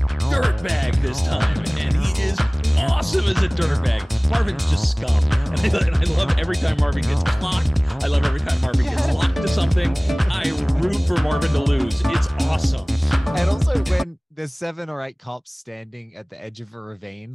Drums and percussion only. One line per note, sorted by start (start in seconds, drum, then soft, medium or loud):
0.09 clap soft
0.09 closed hi-hat soft
0.09 maracas soft
0.20 open hi-hat loud
0.20 maracas medium
0.34 closed hi-hat soft
0.34 maracas soft
0.44 kick loud
0.44 clap loud
0.44 closed hi-hat medium
0.44 maracas medium
0.58 closed hi-hat soft
0.58 maracas soft
0.69 open hi-hat medium
0.69 maracas medium
0.82 closed hi-hat soft
0.82 maracas soft
0.93 kick loud
0.93 closed hi-hat medium
0.93 maracas medium
1.07 closed hi-hat soft
1.07 maracas soft
1.18 open hi-hat loud
1.18 maracas medium
1.31 closed hi-hat soft
1.31 maracas soft
1.42 kick loud
1.42 clap loud
1.42 closed hi-hat medium
1.42 maracas medium
1.55 closed hi-hat soft
1.55 mid tom medium
1.55 maracas soft
1.66 open hi-hat medium
1.66 mid tom medium
1.66 maracas medium
1.80 closed hi-hat soft
1.80 maracas soft
1.91 kick loud
1.91 closed hi-hat medium
1.91 maracas medium
2.04 kick medium
2.04 clap soft
2.04 closed hi-hat soft
2.04 maracas soft
2.15 open hi-hat loud
2.15 maracas loud
2.29 closed hi-hat soft
2.29 maracas soft
2.39 kick loud
2.39 clap loud
2.39 closed hi-hat medium
2.39 maracas medium
2.53 closed hi-hat soft
2.53 maracas soft
2.64 open hi-hat medium
2.64 maracas medium
2.78 closed hi-hat soft
2.78 maracas soft
2.88 kick loud
2.88 closed hi-hat medium
2.88 maracas soft
3.01 closed hi-hat soft
3.01 mid tom medium
3.01 maracas soft
3.13 open hi-hat loud
3.13 maracas medium
3.26 closed hi-hat soft
3.26 maracas soft
3.37 kick loud
3.37 clap loud
3.37 closed hi-hat medium
3.37 maracas soft
3.51 closed hi-hat soft
3.51 mid tom medium
3.51 maracas soft
3.62 open hi-hat medium
3.62 mid tom medium
3.62 maracas medium
3.75 closed hi-hat soft
3.75 maracas soft
3.86 kick loud
3.86 closed hi-hat medium
3.86 maracas medium
3.99 clap soft
3.99 closed hi-hat soft
3.99 maracas soft
4.10 open hi-hat loud
4.10 maracas medium
4.24 closed hi-hat soft
4.24 maracas soft
4.34 kick loud
4.34 clap loud
4.34 closed hi-hat medium
4.34 maracas medium
4.48 closed hi-hat soft
4.48 maracas soft
4.59 open hi-hat medium
4.59 maracas medium
4.73 closed hi-hat soft
4.73 maracas soft
4.83 kick loud
4.83 closed hi-hat medium
4.83 maracas soft
4.97 closed hi-hat soft
4.97 maracas soft
5.07 open hi-hat loud
5.07 maracas medium
5.21 closed hi-hat soft
5.21 maracas soft
5.32 kick loud
5.32 clap loud
5.32 closed hi-hat medium
5.32 maracas soft
5.46 closed hi-hat soft
5.46 mid tom medium
5.46 maracas soft
5.57 open hi-hat medium
5.57 mid tom medium
5.57 maracas medium
5.70 closed hi-hat soft
5.70 maracas soft
5.81 kick loud
5.81 closed hi-hat medium
5.81 maracas soft
5.94 kick medium
5.94 clap soft
5.94 closed hi-hat soft
5.94 maracas soft
6.06 open hi-hat loud
6.06 maracas medium
6.19 closed hi-hat soft
6.19 maracas soft
6.29 kick loud
6.29 clap loud
6.29 closed hi-hat medium
6.29 maracas soft
6.43 closed hi-hat soft
6.43 maracas soft
6.54 open hi-hat medium
6.54 maracas medium
6.67 closed hi-hat soft
6.67 maracas soft
6.79 kick loud
6.79 closed hi-hat medium
6.79 maracas soft
6.92 closed hi-hat soft
6.92 mid tom medium
6.92 maracas soft
7.02 open hi-hat loud
7.02 maracas medium
7.17 closed hi-hat soft
7.17 maracas soft
7.27 kick loud
7.27 clap loud
7.27 closed hi-hat medium
7.27 maracas soft
7.41 closed hi-hat soft
7.41 mid tom medium
7.41 maracas soft
7.52 open hi-hat medium
7.52 mid tom medium
7.52 maracas medium
7.65 kick medium
7.65 closed hi-hat soft
7.65 maracas soft
7.76 kick loud
7.76 closed hi-hat medium
7.76 maracas soft
7.89 clap soft
7.89 closed hi-hat soft
7.89 maracas soft
8.00 open hi-hat loud
8.00 maracas medium
8.14 closed hi-hat soft
8.14 maracas soft
8.24 kick loud
8.24 clap loud
8.24 closed hi-hat medium
8.24 maracas medium
8.38 closed hi-hat soft
8.38 maracas soft
8.49 open hi-hat medium
8.49 maracas medium
8.63 closed hi-hat soft
8.63 maracas soft
8.74 kick loud
8.74 closed hi-hat medium
8.74 crash medium
8.74 high conga medium
8.74 maracas soft
8.87 closed hi-hat soft
8.87 maracas soft
8.98 open hi-hat loud
8.98 high conga soft
8.98 maracas medium
9.11 closed hi-hat soft
9.11 maracas soft
9.22 kick loud
9.22 clap loud
9.22 closed hi-hat medium
9.22 high conga medium
9.22 maracas soft
9.36 closed hi-hat soft
9.36 mid tom medium
9.36 maracas soft
9.47 open hi-hat medium
9.47 mid tom medium
9.47 maracas medium
9.61 closed hi-hat soft
9.61 high conga soft
9.61 maracas soft
9.71 kick loud
9.71 closed hi-hat medium
9.71 maracas medium
9.84 kick medium
9.84 clap soft
9.84 closed hi-hat soft
9.84 high conga medium
9.84 maracas soft
9.95 open hi-hat loud
9.95 maracas medium
10.09 closed hi-hat soft
10.09 high conga soft
10.09 maracas soft
10.20 kick loud
10.20 clap loud
10.20 closed hi-hat medium
10.20 maracas medium
10.34 closed hi-hat soft
10.34 maracas soft
10.44 open hi-hat medium
10.44 high conga medium
10.44 maracas medium
10.58 closed hi-hat soft
10.58 maracas soft
10.69 kick loud
10.69 closed hi-hat medium
10.69 high conga medium
10.69 maracas medium
10.82 closed hi-hat soft
10.82 mid tom medium
10.82 maracas soft
10.93 open hi-hat loud
10.93 high conga soft
10.93 maracas medium
11.07 closed hi-hat soft
11.07 maracas soft
11.17 kick loud
11.17 clap loud
11.17 closed hi-hat medium
11.17 high conga medium
11.17 maracas medium
11.31 closed hi-hat soft
11.31 mid tom medium
11.31 maracas soft
11.42 open hi-hat medium
11.42 mid tom medium
11.42 maracas loud
11.56 closed hi-hat soft
11.56 high conga soft
11.56 maracas soft
11.66 kick loud
11.66 closed hi-hat medium
11.66 maracas medium
11.80 clap soft
11.80 closed hi-hat soft
11.80 high conga medium
11.80 maracas soft
11.91 open hi-hat loud
11.91 maracas medium
12.04 closed hi-hat soft
12.04 high conga soft
12.04 maracas soft
12.15 kick loud
12.15 clap loud
12.15 closed hi-hat medium
12.15 maracas soft
12.28 closed hi-hat soft
12.28 maracas soft
12.40 open hi-hat medium
12.40 high conga medium
12.40 maracas medium
12.53 closed hi-hat soft
12.53 maracas soft
12.64 kick loud
12.64 closed hi-hat medium
12.64 high conga medium
12.64 maracas medium
12.78 closed hi-hat soft
12.78 maracas soft
12.88 open hi-hat loud
12.88 high conga soft
12.88 maracas medium
13.02 closed hi-hat soft
13.02 maracas soft
13.12 kick loud
13.12 clap loud
13.12 closed hi-hat medium
13.12 high conga medium
13.12 maracas medium
13.26 closed hi-hat soft
13.26 mid tom medium
13.26 maracas soft
13.37 open hi-hat medium
13.37 mid tom medium
13.37 maracas loud
13.51 closed hi-hat soft
13.51 high conga soft
13.51 maracas soft
13.62 kick loud
13.62 closed hi-hat medium
13.62 maracas medium
13.75 kick medium
13.75 clap soft
13.75 closed hi-hat soft
13.75 high conga medium
13.75 maracas soft
13.86 open hi-hat loud
13.86 maracas loud
14.00 closed hi-hat soft
14.00 high conga soft
14.00 maracas soft